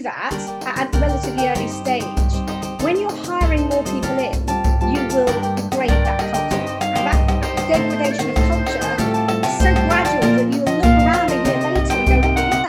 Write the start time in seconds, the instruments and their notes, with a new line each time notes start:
0.30 nylon-string guitar G3 A#3 D4 G4, cavaquinho D4 A#4 D5 G5, pandeiro, maracas, surdo
0.46 cavaquinho A#4 D5 G5, pandeiro, maracas
0.61 muted cavaquinho stroke, pandeiro
0.76 nylon-string guitar A#3 D4 G4, pandeiro, maracas
0.92 nylon-string guitar D3, cavaquinho D4 A#4 D5 G5, pandeiro, maracas, surdo
1.09 cavaquinho A#4 D5 G5, pandeiro, maracas
1.23 nylon-string guitar A#3 D4 G4, cavaquinho D4 A#4 D5 G5, pandeiro, maracas
1.38 cavaquinho A#4 D5 G5, pandeiro, maracas
1.55 nylon-string guitar G2 G3 C4 D#4, cavaquinho D#4 G4 C5 D#5, pandeiro, maracas, surdo
1.70 cavaquinho G4 C5 D#5, pandeiro, maracas
1.85 nylon-string guitar G3 C4 D#4, muted cavaquinho stroke, pandeiro, maracas
1.99 cavaquinho G4 C5 D#5, pandeiro, maracas
2.17 nylon-string guitar G2, pandeiro, maracas, surdo
2.33 nylon-string guitar G3 C4 D#4, cavaquinho G4 C5 D#5, pandeiro, maracas
2.47 cavaquinho D#4 G4 C5 D#5, pandeiro
2.62 cavaquinho G4 C5 D#5, pandeiro, maracas
2.79 nylon-string guitar A2 A3 C4 D#4, cavaquinho D#4 A4 C5 D#5, pandeiro, maracas, surdo
2.94 cavaquinho A4 C5 D#5, pandeiro, maracas
3.09 nylon-string guitar A3 C4 D#4, muted cavaquinho stroke, pandeiro
3.24 pandeiro, maracas
3.40 nylon-string guitar A2, cavaquinho D#4 A4 C5 D#5, pandeiro, maracas, surdo
3.56 nylon-string guitar A3 C4 D#4, cavaquinho A4 C5 D#5, pandeiro, maracas
3.71 cavaquinho D#4 A4 C5 D#5, pandeiro, maracas
3.85 nylon-string guitar G3 C4 F4, cavaquinho A4 C5 D#5, pandeiro, maracas
4.02 nylon-string guitar A2, cavaquinho G4 A4 F5 A5, pandeiro, maracas, surdo
4.19 cavaquinho G4 F5 A5, pandeiro, maracas
4.33 muted cavaquinho stroke, pandeiro, maracas, surdo
4.48 nylon-string guitar G3 C4 F4, cavaquinho G4 F5 A5, pandeiro, maracas
4.64 nylon-string guitar A2, pandeiro, maracas, surdo
4.81 nylon-string guitar G3 C4 F4, cavaquinho G4 F5 A5, pandeiro, maracas
4.95 cavaquinho G4 A4 F5 A5, pandeiro
5.10 cavaquinho G4 F5 A5, pandeiro, maracas
5.27 nylon-string guitar G2 G3 A#3 D4, cavaquinho D4 A#4 D5 G5, pandeiro, tamborim, maracas, surdo
5.42 cavaquinho A#4 D5 G5, pandeiro, maracas
5.57 muted cavaquinho stroke, pandeiro
5.72 nylon-string guitar D3 G3 A#3 D4, pandeiro, tamborim, maracas
5.88 nylon-string guitar G2 D3, cavaquinho D4 A#4 D5 G5, clarinet D5, pandeiro, tamborim, maracas, surdo
6.05 cavaquinho A#4 D5 G5, pandeiro, maracas
6.19 nylon-string guitar G3 A#3 D4, cavaquinho D4 A#4 D5 G5, clarinet D#5, pandeiro, tamborim
6.34 nylon-string guitar D3, cavaquinho A#4 D5 G5, pandeiro, maracas
6.50 nylon-string guitar G2 G3 C4 D#4, cavaquinho D#4 G4 C5 D#5, pandeiro, maracas, surdo
6.67 cavaquinho G4 C5 D#5, pandeiro, maracas
6.81 nylon-string guitar G3 C4 D#4, clarinet F5, muted cavaquinho stroke, pandeiro, tamborim, maracas
6.95 nylon-string guitar G3, cavaquinho G4 C5 D#5, pandeiro, tamborim, maracas
7.13 nylon-string guitar G2, clarinet D#5, pandeiro, maracas, surdo
7.28 nylon-string guitar G3 C4 D#4, cavaquinho G4 C5 D#5, pandeiro, tamborim, maracas
7.42 cavaquinho D#4 G4 C5 D#5, clarinet C5, pandeiro
7.57 nylon-string guitar G2, cavaquinho G4 C5 D#5, pandeiro, tamborim, maracas
7.74 nylon-string guitar A2 A3 C4 D#4, cavaquinho D#4 A4 C5 D#5, pandeiro, tamborim, maracas, surdo
7.90 cavaquinho A4 C5 D#5, pandeiro, maracas
8.04 clarinet C5, muted cavaquinho stroke, pandeiro, maracas
8.12 clarinet D5
8.19 nylon-string guitar D#3 A3 C4 D#4, clarinet C5, pandeiro, tamborim, maracas
8.36 nylon-string guitar A2, cavaquinho D#4 A4 C5 D#5, pandeiro, tamborim, maracas, surdo
8.52 cavaquinho A4 C5 D#5, pandeiro, maracas
8.66 nylon-string guitar A3 C4 D#4, cavaquinho D#4 A4 C5 D#5, pandeiro, tamborim
8.81 nylon-string guitar D#3, cavaquinho A4 C5 D#5, pandeiro, maracas
8.98 nylon-string guitar A2 G3 C4 F4, cavaquinho G4 A4 F5 A5, clarinet A4, pandeiro, maracas, surdo
9.14 cavaquinho G4 F5 A5, pandeiro, maracas
9.28 nylon-string guitar G3 C4 F4, clarinet A4, muted cavaquinho stroke, pandeiro, tamborim
9.43 nylon-string guitar C3, cavaquinho G4 F5 A5, pandeiro, tamborim, maracas
9.60 nylon-string guitar A2, clarinet C5, pandeiro, maracas, surdo
9.75 nylon-string guitar G3 C4 F4, cavaquinho G4 F5 A5, pandeiro, tamborim, maracas
9.90 cavaquinho G4 A4 F5 A5, pandeiro, maracas
10.05 nylon-string guitar F3, cavaquinho G4 F5 A5, clarinet D5, pandeiro, tamborim, maracas
10.21 nylon-string guitar A#2 F3 C4 F4, cavaquinho F4 A#4 C5 F5, pandeiro, tamborim, maracas, surdo
10.37 cavaquinho A#4 C5 F5, pandeiro, maracas
10.52 muted cavaquinho stroke, pandeiro
10.67 nylon-string guitar F3 C4 F4, clarinet D#5, pandeiro, tamborim, maracas
10.83 nylon-string guitar A#2, cavaquinho F4 A#4 C5 F5, clarinet F5, pandeiro, tamborim, maracas, surdo
10.99 cavaquinho A#4 C5 F5, pandeiro, maracas
11.13 nylon-string guitar F3 C4 F4, cavaquinho F4 A#4 C5 F5, pandeiro, tamborim, maracas
11.28 nylon-string guitar F3, cavaquinho A#4 C5 F5, clarinet D#5, pandeiro, maracas
11.45 nylon-string guitar C3 A#3 D#4 G4, cavaquinho D#4 A#4 C5 D#5, pandeiro, maracas, surdo
11.61 cavaquinho A#4 C5 D#5, pandeiro, maracas
11.75 nylon-string guitar A#3 D#4 G4, muted cavaquinho stroke, pandeiro, tamborim, surdo
11.90 nylon-string guitar G3, cavaquinho A#4 C5 D#5, clarinet G5, pandeiro, tamborim, maracas
12.07 nylon-string guitar G2 C3 A#3 D#4 G4, pandeiro, maracas, surdo
12.22 nylon-string guitar A#3 D#4 G4, cavaquinho A#4 C5 D#5, pandeiro, tamborim, maracas
12.37 cavaquinho D#4 A#4 C5 D#5, clarinet F#5, pandeiro, maracas
12.51 nylon-string guitar C3, cavaquinho A#4 C5 D#5, pandeiro, tamborim, maracas